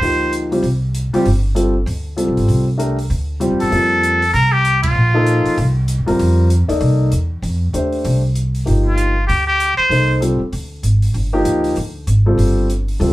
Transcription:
Already playing: C5
0.01 D2 F3 A#3 D#4 G4, open hi-hat
0.33 closed hi-hat
0.51 G3 C4 F4 G4, open hi-hat
0.63 C2, open hi-hat
0.95 closed hi-hat
1.13 G3 C4 F4 G4, muted upright bass stroke, open hi-hat
1.26 G1, open hi-hat
1.55 G3 C4 F4 A4, closed hi-hat
1.86 D2, open hi-hat
2.17 G3 C4 F4 A4, closed hi-hat
2.28 C2
2.37 G#1, open hi-hat
2.48 C2, open hi-hat
2.77 A3 D4 G4 A#4, closed hi-hat
2.99 open hi-hat
3.10 D2, open hi-hat
3.40 G3 C4 F4 G4, closed hi-hat
3.51 F2
3.60 E2 A4, open hi-hat
3.71 F2 G3 A#3 C4 F4, open hi-hat
4.03 closed hi-hat
4.22 open hi-hat
4.33 C2 A#4, open hi-hat
4.52 G4
4.65 closed hi-hat
4.83 F4, kick, ride
4.95 A#1
5.14 F3 A#3 D#4 A4
5.26 closed hi-hat
5.45 muted upright bass stroke, open hi-hat
5.57 C2, open hi-hat
5.88 closed hi-hat
5.98 D#2
6.06 E2 G3 C4 F4 A#4, open hi-hat
6.19 F2, open hi-hat
6.50 closed hi-hat
6.68 D#2 A#3 D#4 A4 D5, open hi-hat
6.80 C2, open hi-hat
7.12 E2, closed hi-hat
7.42 F2, open hi-hat
7.73 D#2 A3 D4 G4 C5, closed hi-hat
7.93 open hi-hat
8.05 C2, open hi-hat
8.36 closed hi-hat
8.55 open hi-hat
8.66 G1 F3 A#3 D#4 G4, open hi-hat
8.86 F4
8.98 closed hi-hat
9.27 D2 G4, open hi-hat
9.47 G4
9.60 closed hi-hat
9.77 C5, muted upright bass stroke
9.89 C2 A#3 D#4 A4 C5, open hi-hat
10.20 G3 C4 F4 A4, closed hi-hat
10.40 muted upright bass stroke
10.52 D2, open hi-hat
10.83 G#1, closed hi-hat
11.02 open hi-hat
11.14 G1, open hi-hat
11.33 F3 A#3 D#4 G4
11.45 D2, closed hi-hat
11.64 open hi-hat
11.76 D2, open hi-hat
12.07 G#1, closed hi-hat
12.26 G3 C4 F4 A4
12.38 G1, open hi-hat
12.70 closed hi-hat
12.88 open hi-hat
12.99 D2 G3 C4 F4 A4, open hi-hat

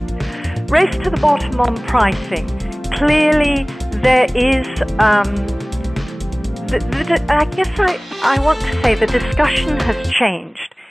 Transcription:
Already playing: A#2 F3 A#3 D4 F4 A#4 F5
0.08 A#1, closed hi-hat
0.20 A#1, snare, closed hi-hat
0.32 closed hi-hat
0.44 F2, closed hi-hat
0.56 A#2, closed hi-hat
0.68 C2 C3 E3 G3 A3 C4 E4 G4 C5, closed hi-hat
0.80 closed hi-hat
0.92 C2, closed hi-hat
1.04 G1, closed hi-hat
1.16 C2, snare, closed hi-hat
1.28 closed hi-hat
1.40 C2, closed hi-hat
1.52 C2, closed hi-hat
1.64 C2, closed hi-hat
1.76 snare, closed hi-hat
1.88 C2, closed hi-hat
2.00 C2, closed hi-hat
2.12 G1, snare, closed hi-hat
2.24 closed hi-hat
2.36 G1, closed hi-hat
2.48 C2, closed hi-hat
2.60 F1 F3 C4 F4 A4 F5, closed hi-hat
2.72 closed hi-hat
2.84 F1, closed hi-hat
2.96 F1, closed hi-hat
3.08 F1, snare, closed hi-hat
3.20 closed hi-hat
3.32 F1, closed hi-hat
3.44 F1, closed hi-hat
3.56 F1, closed hi-hat
3.68 snare, closed hi-hat
3.80 C2, closed hi-hat
3.92 C2, closed hi-hat
4.04 F1, snare, closed hi-hat
4.16 closed hi-hat
4.28 F1, closed hi-hat
4.40 F1, closed hi-hat
4.52 C2 C3 E3 G3 A3 E4 G4 C5, closed hi-hat
4.64 closed hi-hat
4.76 C2, closed hi-hat
4.88 G1, closed hi-hat
5.00 C2, snare, closed hi-hat
5.12 closed hi-hat
5.24 C2, closed hi-hat
5.36 C2, closed hi-hat
5.48 C2, closed hi-hat
5.60 snare, closed hi-hat
5.72 C2, closed hi-hat
5.84 C2, closed hi-hat
5.96 G1, snare, closed hi-hat
6.08 closed hi-hat
6.20 G1, closed hi-hat
6.32 C2, closed hi-hat
6.44 A#1 A#2 F3 A#3 D4 F4 A#4 F5, closed hi-hat
6.56 closed hi-hat
6.68 A#1, closed hi-hat
6.80 A#1, closed hi-hat
6.92 A#1, snare, closed hi-hat
7.04 closed hi-hat
7.16 A#1, closed hi-hat
7.28 A#1, closed hi-hat
7.40 A#1, closed hi-hat, reverse cymbal
7.52 snare, closed hi-hat
7.64 A#1, closed hi-hat
7.76 A#1, closed hi-hat
7.88 clap
8.12 G4
8.24 clap
8.36 F1 F3 A3 C4 A4, kick, closed hi-hat, crash
8.48 closed hi-hat
8.60 F1 A3 C4 F4 C5, open hi-hat
8.72 F2, closed hi-hat
8.84 F1, kick, snare, clap, closed hi-hat
8.96 closed hi-hat
9.08 F1 A3 C4 F4 C5, clap, open hi-hat
9.20 F1, closed hi-hat
9.32 F1, kick, closed hi-hat
9.44 snare, closed hi-hat
9.56 F1 A3 C4 F4 C5, open hi-hat
9.68 F1 A3 C4 F4 A4, closed hi-hat
9.80 F2 C5, kick, snare, clap, closed hi-hat
9.92 closed hi-hat
10.04 F2 A#2 A#3 C4 F4 C5, open hi-hat

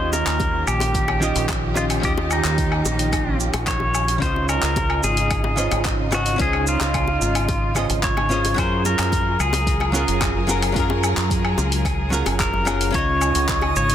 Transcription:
Already playing: D#2 D#3 C#4 F4 G4 C5 D#5
0.13 A#4, high bongo, shaker
0.27 D#2, clap, open hi-hat, low woodblock, shaker
0.40 kick, open hi-hat, high bongo, shaker
0.67 A#1 G4, low woodblock, shaker
0.80 open hi-hat, high bongo, shaker
0.94 kick, open hi-hat, shaker
1.08 high bongo, low woodblock
1.20 D#3 C#4 F4 G4 D#5, shaker
1.36 A#1, open hi-hat, shaker
1.49 kick, clap, open hi-hat, high bongo, low woodblock, shaker
1.74 D#3 C#4 F4 G4 D#5, high bongo, shaker
1.90 open hi-hat, low woodblock, shaker
2.00 D#2 D#3 C#4 F4, kick, open hi-hat, shaker
2.05 G4 D#5
2.18 high bongo
2.31 D#4, low woodblock, shaker
2.44 D#2, clap, open hi-hat, high bongo, shaker
2.58 kick, open hi-hat, shaker
2.72 low woodblock
2.85 A#1, high bongo, shaker
2.99 open hi-hat, shaker
3.12 kick, open hi-hat, high bongo, low woodblock, shaker
3.40 shaker
3.54 A#1, open hi-hat, high bongo, low woodblock, shaker
3.67 C#5, kick, clap, open hi-hat, shaker
3.80 high bongo
3.94 low woodblock, shaker
4.08 open hi-hat, shaker
4.18 C#2 C#3 C#4 D#4 F4 C5 D#5, kick, open hi-hat, shaker
4.23 C5 D#5
4.36 high bongo
4.49 A#4, low woodblock, shaker
4.63 C#2, clap, open hi-hat, shaker
4.76 kick, open hi-hat, high bongo, shaker
4.90 low woodblock
5.03 G#1 G#4, high bongo, shaker
5.17 open hi-hat, shaker
5.31 kick, open hi-hat, low woodblock, shaker
5.44 high bongo
5.56 C#3 C#4 F4 C5 D#5, shaker
5.71 G#1, open hi-hat, high bongo, low woodblock, shaker
5.85 kick, clap, open hi-hat, shaker
6.11 C#3 C#4 F4 F#4 C5 D#5, high bongo, low woodblock, shaker
6.26 open hi-hat, shaker
6.36 C#2 C#3 C#4 F4, kick, open hi-hat, shaker
6.41 G#4 C5 D#5, high bongo
6.53 low woodblock
6.67 F4, shaker
6.80 C#2, clap, open hi-hat, high bongo, shaker
6.94 kick, open hi-hat, low woodblock, shaker
7.08 high bongo
7.21 G#1, shaker
7.35 open hi-hat, low woodblock, shaker
7.48 kick, open hi-hat, high bongo, shaker
7.75 C#3 C#4 F4 C5 D#5, high bongo, low woodblock, shaker
7.90 G#1, open hi-hat, shaker
8.03 C#5, kick, clap, open hi-hat, shaker
8.17 high bongo, low woodblock
8.29 C#3 C#4 F4 C5 D#5, shaker
8.45 open hi-hat, high bongo, shaker
8.54 F#2 F#3 C#4 F4 G#4 A#4, kick, open hi-hat, low woodblock, shaker
8.59 G#4 A#4 C5
8.85 A#4, high bongo, shaker
8.99 F#2, clap, open hi-hat, low woodblock, shaker
9.12 kick, open hi-hat, high bongo, shaker
9.40 C#2 G#4, low woodblock, shaker
9.53 open hi-hat, high bongo, shaker
9.67 kick, open hi-hat, shaker
9.80 high bongo, low woodblock
9.92 F#3 C#4 F4 G#4 A#4, shaker
10.08 F#1, open hi-hat, shaker
10.21 kick, clap, open hi-hat, high bongo, low woodblock, shaker
10.47 F#3 C#4 F4 G#4 A#4, high bongo, shaker
10.62 open hi-hat, low woodblock, shaker
10.72 F#2 F#3 C#4 F4, kick, open hi-hat
10.76 G#4 A#4, shaker
10.90 high bongo
11.04 low woodblock, shaker
11.17 F#2, clap, open hi-hat, high bongo, shaker
11.30 kick, open hi-hat, shaker
11.45 low woodblock
11.58 C#2, high bongo, shaker
11.72 open hi-hat, shaker
11.85 kick, open hi-hat, high bongo, low woodblock, shaker
12.10 F#3 C#4 F4 G#4 A#4, shaker
12.26 F#1, open hi-hat, high bongo, low woodblock, shaker
12.40 A#4, kick, clap, open hi-hat, shaker
12.53 high bongo
12.65 F#3 C#4 F4 G#4 A#4, low woodblock, shaker
12.81 open hi-hat, shaker
12.91 C#2 C#3 C#4 F4 D#5 D#6, kick, open hi-hat, shaker
12.95 C#3 D#4 C#5 D#5
13.21 low woodblock, shaker
13.35 C#2, open hi-hat, shaker
13.49 kick, clap, open hi-hat, shaker
13.62 high bongo, low woodblock
13.76 G#1 C#5, shaker
13.90 open hi-hat, shaker

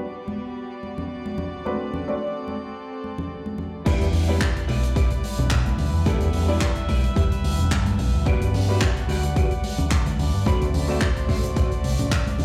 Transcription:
Already playing: G3 B3 F#4 D5
0.28 high conga
0.83 high conga
0.98 low conga
1.26 high conga
1.38 low conga
1.65 A3 C4 D4 F#4 A4 B4, high conga
1.94 low conga
2.08 A3 C4 D4 F#4 D5, high conga
2.48 high conga
3.04 high conga
3.18 low conga
3.46 high conga
3.58 low conga
3.85 G3 B3 D4 E4 G4 B4 D5, muted picked electric bass stroke, kick, closed hi-hat, crash, high conga
4.01 E2, closed hi-hat
4.13 open hi-hat, low conga
4.27 G3 B3 D4 E4 G4 B4 D5, high conga
4.41 kick, clap, closed hi-hat
4.56 closed hi-hat
4.67 B1 E4 G4 B4 D5, open hi-hat, high conga
4.83 closed hi-hat
4.95 E4 G4 B4 D5, kick, closed hi-hat
5.10 closed hi-hat
5.23 muted clean electric guitar stroke, open hi-hat, high conga
5.37 B1, muted clean electric guitar stroke, closed hi-hat, low conga
5.50 B1, kick, clap, closed hi-hat
5.66 closed hi-hat, high conga
5.78 D2, muted clean electric guitar stroke, open hi-hat, low conga
5.94 E2
6.05 G3 B3 D4 E4 G4 A4 B4 D5 E5, muted picked electric bass stroke, kick, closed hi-hat, high conga
6.20 E2, closed hi-hat
6.33 open hi-hat, low conga
6.48 G3 B3 D4 E4 G4 B4 D5, high conga
6.61 kick, clap, closed hi-hat
6.75 closed hi-hat
6.88 B1 E4 G4 B4 D5, kick, open hi-hat, high conga
7.04 closed hi-hat
7.15 E1 E4 G4 B4 E5, kick, closed hi-hat
7.32 closed hi-hat
7.43 D2, muted clean electric guitar stroke, open hi-hat, high conga
7.58 E1, muted clean electric guitar stroke, closed hi-hat, low conga
7.71 G2, kick, clap, closed hi-hat
7.86 closed hi-hat, high conga
7.98 B1, muted clean electric guitar stroke, open hi-hat, low conga
8.14 D2
8.25 G3 B3 D4 F#4 G4 B4 D5 F#5, muted picked electric bass stroke, kick, closed hi-hat, high conga
8.41 G2, closed hi-hat
8.54 open hi-hat, low conga
8.68 G3 B3 D4 F#4 G4 B4 E5, high conga
8.80 kick, clap, closed hi-hat
8.97 closed hi-hat
9.08 D2 F#4 G4 B4 D5, open hi-hat, high conga
9.23 closed hi-hat
9.35 F#4 G4 B4 D5, kick, closed hi-hat
9.51 closed hi-hat
9.63 muted clean electric guitar stroke, open hi-hat, high conga
9.78 D2, muted clean electric guitar stroke, closed hi-hat, low conga
9.91 D2, kick, clap, closed hi-hat
10.06 closed hi-hat, high conga
10.18 D2, muted clean electric guitar stroke, open hi-hat, low conga
10.34 G2
10.46 A3 C4 D4 F#4 A4 C5 D5 B5, muted picked electric bass stroke, kick, closed hi-hat, high conga
10.61 D2, closed hi-hat
10.74 open hi-hat, low conga
10.88 A3 C4 D4 F#4 A4 C5 D5 E5, high conga
11.01 kick, clap, closed hi-hat
11.16 closed hi-hat
11.28 A1 F#4 A4 C5 E5, kick, open hi-hat, high conga
11.43 closed hi-hat
11.55 A1 F#4 A4 C5 D5, kick, closed hi-hat
11.71 closed hi-hat
11.83 C2, muted clean electric guitar stroke, open hi-hat, high conga
11.98 A1, muted clean electric guitar stroke, closed hi-hat, low conga
12.11 kick, clap, closed hi-hat
12.27 closed hi-hat, high conga
12.38 D2, muted clean electric guitar stroke, open hi-hat, low conga

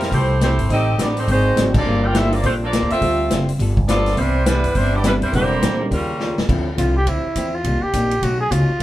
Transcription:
Already playing: C3 E3 G3 A#3 C4 E4 A#4
0.00 snare, open hi-hat
0.11 C2 E3 F3 A3 C4 E4 G4 C5, kick, open hi-hat
0.40 E3 F3 A3 C4 E4 G4 C5, snare, closed hi-hat
0.58 G#1, open hi-hat
0.70 A1 A2 G3 C4 D#4 G4 A4 D#5, kick, open hi-hat
0.98 A1 A2 G3 B3 C4 D4 D#4 G4 D5, snare, closed hi-hat
1.16 D#3 G3 A3 C4 D#4 G4 C5, open hi-hat
1.28 G#1 G#2 D#3 F#3 G#3 C4 D4 D#4 F#4 C5, kick, open hi-hat
1.56 G#1 G#2 F#3 G#3 C4 D4 D#4, snare, closed hi-hat
1.74 F3 A#3 D4 F4 A4 D5, kick, crash
1.85 G1 G3 A3 A#3 D4 F4 A4
2.05 A#3 D4 F4 G4 A#4 D5 G5
2.14 G3 A#3 C4 E4 F4 A4 E5, snare, closed hi-hat
2.32 F3 A#3 D4 F4 A4 D5, open hi-hat
2.43 A#1 G3 A3 A#3 C4 D4 F4 A4 C5, kick, open hi-hat
2.61 F3 A#3 D4 F4 A4 D5
2.72 G3 A#3 F4 A4, snare, closed hi-hat
2.82 D2
2.90 D#2 A3 C4 F4 A4 E5, open hi-hat
3.00 D2 D3 G3 A3 C4 F4 E5, kick, open hi-hat
3.31 F#1 D3 G3 C4 F4, snare, closed hi-hat
3.49 open hi-hat
3.59 G1 G3 B3 F4 A4, kick, open hi-hat
3.77 kick
3.88 F3 G3 B3 D4 F4 A4 D5, snare, closed hi-hat
4.06 snare, open hi-hat
4.17 C2 C3 E3 G3 B3 C4 D4 E4 C5, kick, open hi-hat
4.45 C3 E3 G3 B3 D4 E4 B4, snare, closed hi-hat
4.64 G2, open hi-hat
4.75 G1 C3 E3 G3 B3 C4 D4 E4 C5, kick, open hi-hat
4.94 G3 B3 D4 E4 G4 D5
5.03 C3 E3 G3 B3 C4 D4 E4 B4, snare, closed hi-hat
5.22 D#2 E3 G3 C4 D4 E4 C5, open hi-hat
5.32 E1 D3 E3 G3 A#3 C4 D4 E4 G4 C5 F#5, kick, open hi-hat
5.36 G4
5.62 A#2 E3 A#3 D4 G4, snare, closed hi-hat
5.79 G3 A#3 C#4 D#4 G4
5.91 D#2 C#3 D#3 G3 A#3 C#4 F4 A#4, kick, open hi-hat
6.20 D#3 G3 C#4 F4, snare
6.38 D#2, snare
6.48 D2 D3 F3 A3 C4 D4 E4, kick, crash
6.52 E4
6.76 C2 D3 F3 A3 C4 D4 E4 F4, kick, hi-hat pedal, ride
6.97 G4
7.05 D2 D3 F3 C4 E4, kick, ride
7.36 E2 D3 F3 C4 E4, kick, hi-hat pedal, ride
7.55 F4
7.64 C2 C3 G3 A#3 D#4, kick, ride
7.82 G4, muted upright bass stroke
7.93 A#1 C3 G3 A#3 D#4, kick, hi-hat pedal, ride
8.11 ride
8.22 B1 B2 A3 C#4 D#4 F#4, kick, ride
8.41 G#4
8.50 C#2 B2 A3 C#4 D#4 F4, kick, hi-hat pedal, ride
8.69 muted upright bass stroke
8.79 A#2

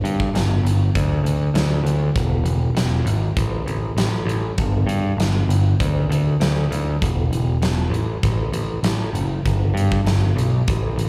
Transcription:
0.04 G2, closed hi-hat
0.20 kick
0.34 G1, snare, closed hi-hat
0.63 G1, closed hi-hat
0.95 D2, kick, closed hi-hat
1.24 D2, closed hi-hat
1.54 D2, snare, closed hi-hat
1.84 D2, closed hi-hat
2.16 E1, kick, closed hi-hat
2.44 E1, closed hi-hat
2.75 E1, snare, closed hi-hat
3.05 G#1, closed hi-hat
3.37 A1, kick, closed hi-hat
3.66 A1, closed hi-hat
3.97 A1, snare, closed hi-hat
4.25 A1, closed hi-hat
4.58 G1, kick, closed hi-hat
4.87 G2, closed hi-hat
5.17 G1, snare, closed hi-hat
5.48 G1, closed hi-hat
5.80 D2, kick, closed hi-hat
6.09 D2, closed hi-hat
6.40 D2, snare, closed hi-hat
6.71 D2, closed hi-hat
7.02 E1, kick, closed hi-hat
7.31 E1, closed hi-hat
7.62 E1, snare, closed hi-hat
7.90 A1, closed hi-hat
8.23 A1, kick, closed hi-hat
8.52 A1, closed hi-hat
8.83 A1, snare, closed hi-hat
9.13 F#1, closed hi-hat
9.46 G1, kick, closed hi-hat
9.74 G2, closed hi-hat
9.92 kick
10.04 G1, snare, closed hi-hat
10.36 B1, closed hi-hat
10.68 A1, kick, closed hi-hat
10.96 A1, closed hi-hat

